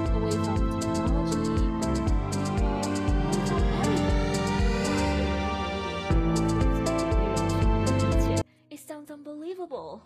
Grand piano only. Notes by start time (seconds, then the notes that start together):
Already playing: E3 A3 C4 E4
0.06 E3
0.30 A3
0.56 C4
0.82 E4
1.06 E3
1.32 A3
1.57 C4
1.82 E4
2.07 D3
2.32 G3
2.57 A#3
2.82 D4
3.08 D3
3.33 G3
3.58 A#3
3.83 D4
4.08 D3
4.34 G3
4.59 A#3
4.84 D4
6.10 E3
6.36 A3
6.61 C4
6.86 E4
7.11 A4
7.36 E3
7.62 A3
7.87 C4
8.12 E4
8.37 A4